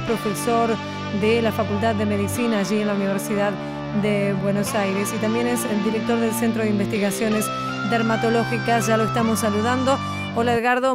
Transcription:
0, 0, Header, 1, 3, 480
1, 0, Start_track
1, 0, Tempo, 761421
1, 48, Time_signature, 6, 3, 24, 8
1, 6664, End_track
2, 0, Start_track
2, 0, Title_t, "Lead electric guitar"
2, 0, Program_c, 0, 29
2, 46, Note_on_c, 0, 62, 82
2, 2933, Note_off_c, 0, 62, 0
2, 2940, Note_on_c, 0, 62, 71
2, 4113, Note_off_c, 0, 62, 0
2, 4613, Note_on_c, 0, 76, 84
2, 4847, Note_off_c, 0, 76, 0
2, 4849, Note_on_c, 0, 77, 97
2, 5083, Note_on_c, 0, 79, 100
2, 5099, Note_off_c, 0, 77, 0
2, 5555, Note_on_c, 0, 76, 96
2, 5583, Note_off_c, 0, 79, 0
2, 5786, Note_off_c, 0, 76, 0
2, 5788, Note_on_c, 0, 74, 88
2, 6494, Note_off_c, 0, 74, 0
2, 6664, End_track
3, 0, Start_track
3, 0, Title_t, "Distorted electric guitar"
3, 0, Program_c, 1, 30
3, 35, Note_on_c, 1, 43, 75
3, 48, Note_on_c, 1, 50, 76
3, 57, Note_on_c, 1, 55, 82
3, 1470, Note_off_c, 1, 43, 0
3, 1474, Note_off_c, 1, 50, 0
3, 1481, Note_off_c, 1, 55, 0
3, 1482, Note_on_c, 1, 50, 75
3, 1493, Note_on_c, 1, 57, 74
3, 1503, Note_on_c, 1, 62, 89
3, 2915, Note_off_c, 1, 50, 0
3, 2920, Note_off_c, 1, 57, 0
3, 2931, Note_on_c, 1, 46, 76
3, 2941, Note_on_c, 1, 53, 82
3, 2951, Note_off_c, 1, 62, 0
3, 2954, Note_on_c, 1, 58, 88
3, 4359, Note_off_c, 1, 46, 0
3, 4364, Note_off_c, 1, 53, 0
3, 4370, Note_off_c, 1, 58, 0
3, 4370, Note_on_c, 1, 48, 82
3, 4383, Note_on_c, 1, 55, 94
3, 4394, Note_on_c, 1, 60, 102
3, 5796, Note_off_c, 1, 48, 0
3, 5803, Note_off_c, 1, 55, 0
3, 5806, Note_on_c, 1, 43, 91
3, 5809, Note_off_c, 1, 60, 0
3, 5820, Note_on_c, 1, 50, 96
3, 5828, Note_on_c, 1, 55, 95
3, 6664, Note_off_c, 1, 43, 0
3, 6664, Note_off_c, 1, 50, 0
3, 6664, Note_off_c, 1, 55, 0
3, 6664, End_track
0, 0, End_of_file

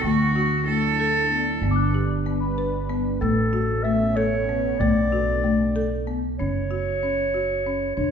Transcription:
0, 0, Header, 1, 7, 480
1, 0, Start_track
1, 0, Tempo, 634921
1, 31, Time_signature, 5, 3, 24, 8
1, 6131, End_track
2, 0, Start_track
2, 0, Title_t, "Celesta"
2, 0, Program_c, 0, 8
2, 1294, Note_on_c, 0, 86, 59
2, 1329, Note_on_c, 0, 90, 42
2, 1818, Note_on_c, 0, 83, 41
2, 2636, Note_off_c, 0, 83, 0
2, 2641, Note_off_c, 0, 86, 0
2, 2659, Note_off_c, 0, 90, 0
2, 6131, End_track
3, 0, Start_track
3, 0, Title_t, "Clarinet"
3, 0, Program_c, 1, 71
3, 2425, Note_on_c, 1, 69, 86
3, 2900, Note_on_c, 1, 76, 93
3, 2911, Note_off_c, 1, 69, 0
3, 3144, Note_on_c, 1, 73, 94
3, 3156, Note_off_c, 1, 76, 0
3, 3624, Note_on_c, 1, 74, 92
3, 3635, Note_off_c, 1, 73, 0
3, 4586, Note_off_c, 1, 74, 0
3, 4827, Note_on_c, 1, 73, 89
3, 5998, Note_off_c, 1, 73, 0
3, 6016, Note_on_c, 1, 73, 79
3, 6131, Note_off_c, 1, 73, 0
3, 6131, End_track
4, 0, Start_track
4, 0, Title_t, "Cello"
4, 0, Program_c, 2, 42
4, 32, Note_on_c, 2, 66, 86
4, 481, Note_off_c, 2, 66, 0
4, 509, Note_on_c, 2, 69, 82
4, 1438, Note_off_c, 2, 69, 0
4, 6131, End_track
5, 0, Start_track
5, 0, Title_t, "Marimba"
5, 0, Program_c, 3, 12
5, 33, Note_on_c, 3, 57, 77
5, 221, Note_off_c, 3, 57, 0
5, 270, Note_on_c, 3, 66, 69
5, 459, Note_off_c, 3, 66, 0
5, 513, Note_on_c, 3, 57, 62
5, 700, Note_off_c, 3, 57, 0
5, 754, Note_on_c, 3, 69, 79
5, 941, Note_off_c, 3, 69, 0
5, 991, Note_on_c, 3, 59, 67
5, 1179, Note_off_c, 3, 59, 0
5, 1232, Note_on_c, 3, 59, 79
5, 1419, Note_off_c, 3, 59, 0
5, 1470, Note_on_c, 3, 67, 68
5, 1658, Note_off_c, 3, 67, 0
5, 1710, Note_on_c, 3, 59, 64
5, 1898, Note_off_c, 3, 59, 0
5, 1951, Note_on_c, 3, 71, 73
5, 2138, Note_off_c, 3, 71, 0
5, 2189, Note_on_c, 3, 59, 73
5, 2377, Note_off_c, 3, 59, 0
5, 2429, Note_on_c, 3, 57, 72
5, 2617, Note_off_c, 3, 57, 0
5, 2669, Note_on_c, 3, 66, 74
5, 2857, Note_off_c, 3, 66, 0
5, 2910, Note_on_c, 3, 57, 68
5, 3098, Note_off_c, 3, 57, 0
5, 3151, Note_on_c, 3, 69, 78
5, 3338, Note_off_c, 3, 69, 0
5, 3394, Note_on_c, 3, 59, 70
5, 3581, Note_off_c, 3, 59, 0
5, 3637, Note_on_c, 3, 57, 82
5, 3822, Note_off_c, 3, 57, 0
5, 3873, Note_on_c, 3, 66, 69
5, 4060, Note_off_c, 3, 66, 0
5, 4113, Note_on_c, 3, 57, 63
5, 4300, Note_off_c, 3, 57, 0
5, 4353, Note_on_c, 3, 69, 79
5, 4540, Note_off_c, 3, 69, 0
5, 4591, Note_on_c, 3, 59, 66
5, 4779, Note_off_c, 3, 59, 0
5, 4834, Note_on_c, 3, 61, 68
5, 5021, Note_off_c, 3, 61, 0
5, 5070, Note_on_c, 3, 66, 63
5, 5258, Note_off_c, 3, 66, 0
5, 5314, Note_on_c, 3, 61, 60
5, 5500, Note_off_c, 3, 61, 0
5, 5551, Note_on_c, 3, 66, 67
5, 5739, Note_off_c, 3, 66, 0
5, 5795, Note_on_c, 3, 61, 59
5, 5981, Note_off_c, 3, 61, 0
5, 6026, Note_on_c, 3, 62, 67
5, 6131, Note_off_c, 3, 62, 0
5, 6131, End_track
6, 0, Start_track
6, 0, Title_t, "Analog synth pad"
6, 0, Program_c, 4, 89
6, 0, Note_on_c, 4, 62, 85
6, 36, Note_on_c, 4, 64, 81
6, 37, Note_on_c, 4, 54, 77
6, 1220, Note_off_c, 4, 54, 0
6, 1220, Note_off_c, 4, 64, 0
6, 1220, Note_on_c, 4, 55, 80
6, 1220, Note_on_c, 4, 71, 89
6, 2395, Note_off_c, 4, 62, 0
6, 2411, Note_off_c, 4, 55, 0
6, 2412, Note_off_c, 4, 71, 0
6, 2425, Note_on_c, 4, 57, 82
6, 2426, Note_on_c, 4, 59, 72
6, 2427, Note_on_c, 4, 61, 89
6, 3614, Note_off_c, 4, 57, 0
6, 3615, Note_off_c, 4, 61, 0
6, 3629, Note_on_c, 4, 57, 79
6, 3639, Note_on_c, 4, 62, 87
6, 4803, Note_off_c, 4, 59, 0
6, 4817, Note_off_c, 4, 57, 0
6, 4822, Note_off_c, 4, 62, 0
6, 6131, End_track
7, 0, Start_track
7, 0, Title_t, "Upright bass"
7, 0, Program_c, 5, 32
7, 24, Note_on_c, 5, 38, 66
7, 1202, Note_off_c, 5, 38, 0
7, 1222, Note_on_c, 5, 31, 70
7, 2400, Note_off_c, 5, 31, 0
7, 2433, Note_on_c, 5, 33, 72
7, 3606, Note_off_c, 5, 33, 0
7, 3630, Note_on_c, 5, 35, 76
7, 4805, Note_off_c, 5, 35, 0
7, 4837, Note_on_c, 5, 30, 64
7, 6009, Note_off_c, 5, 30, 0
7, 6029, Note_on_c, 5, 28, 64
7, 6131, Note_off_c, 5, 28, 0
7, 6131, End_track
0, 0, End_of_file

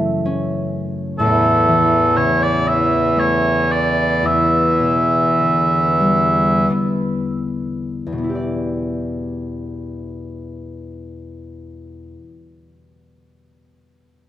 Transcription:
0, 0, Header, 1, 3, 480
1, 0, Start_track
1, 0, Tempo, 958466
1, 592, Time_signature, 3, 2, 24, 8
1, 1078, Tempo, 1001669
1, 1558, Tempo, 1060071
1, 2038, Tempo, 1156069
1, 2518, Tempo, 1330377
1, 2998, Tempo, 1503759
1, 4438, Tempo, 1534527
1, 5400, End_track
2, 0, Start_track
2, 0, Title_t, "Bagpipes"
2, 0, Program_c, 0, 109
2, 593, Note_on_c, 0, 40, 89
2, 593, Note_on_c, 0, 52, 89
2, 593, Note_on_c, 0, 69, 68
2, 1085, Note_off_c, 0, 69, 0
2, 1085, Note_on_c, 0, 73, 64
2, 1208, Note_off_c, 0, 73, 0
2, 1208, Note_on_c, 0, 74, 67
2, 1329, Note_off_c, 0, 74, 0
2, 1329, Note_on_c, 0, 76, 70
2, 1575, Note_off_c, 0, 76, 0
2, 1575, Note_on_c, 0, 73, 59
2, 1810, Note_off_c, 0, 73, 0
2, 1810, Note_on_c, 0, 74, 66
2, 2057, Note_off_c, 0, 74, 0
2, 2057, Note_on_c, 0, 76, 66
2, 2991, Note_off_c, 0, 40, 0
2, 2991, Note_off_c, 0, 52, 0
2, 2991, Note_off_c, 0, 76, 0
2, 5400, End_track
3, 0, Start_track
3, 0, Title_t, "Harp"
3, 0, Program_c, 1, 46
3, 0, Note_on_c, 1, 42, 48
3, 0, Note_on_c, 1, 49, 40
3, 0, Note_on_c, 1, 52, 43
3, 0, Note_on_c, 1, 57, 43
3, 0, Note_on_c, 1, 59, 48
3, 128, Note_on_c, 1, 61, 53
3, 243, Note_off_c, 1, 59, 0
3, 599, Note_on_c, 1, 45, 53
3, 617, Note_off_c, 1, 42, 0
3, 617, Note_off_c, 1, 49, 0
3, 617, Note_off_c, 1, 52, 0
3, 843, Note_on_c, 1, 52, 35
3, 1085, Note_on_c, 1, 49, 45
3, 1101, Note_off_c, 1, 45, 0
3, 1101, Note_off_c, 1, 52, 0
3, 1325, Note_on_c, 1, 64, 41
3, 1529, Note_off_c, 1, 57, 0
3, 1557, Note_off_c, 1, 61, 0
3, 1562, Note_on_c, 1, 57, 45
3, 2044, Note_on_c, 1, 40, 42
3, 2058, Note_off_c, 1, 49, 0
3, 2279, Note_on_c, 1, 47, 32
3, 2480, Note_off_c, 1, 64, 0
3, 2524, Note_on_c, 1, 50, 36
3, 2535, Note_off_c, 1, 47, 0
3, 2745, Note_on_c, 1, 55, 32
3, 2923, Note_off_c, 1, 57, 0
3, 2998, Note_on_c, 1, 59, 40
3, 3430, Note_off_c, 1, 40, 0
3, 3434, Note_on_c, 1, 40, 30
3, 3452, Note_on_c, 1, 47, 29
3, 3469, Note_off_c, 1, 59, 0
3, 3471, Note_on_c, 1, 59, 30
3, 3489, Note_on_c, 1, 64, 26
3, 3495, Note_off_c, 1, 50, 0
3, 3495, Note_off_c, 1, 55, 0
3, 3506, Note_on_c, 1, 67, 28
3, 3525, Note_on_c, 1, 74, 36
3, 4726, Note_off_c, 1, 40, 0
3, 4745, Note_off_c, 1, 47, 0
3, 4763, Note_off_c, 1, 59, 0
3, 4781, Note_off_c, 1, 64, 0
3, 4798, Note_off_c, 1, 67, 0
3, 4816, Note_off_c, 1, 74, 0
3, 5400, End_track
0, 0, End_of_file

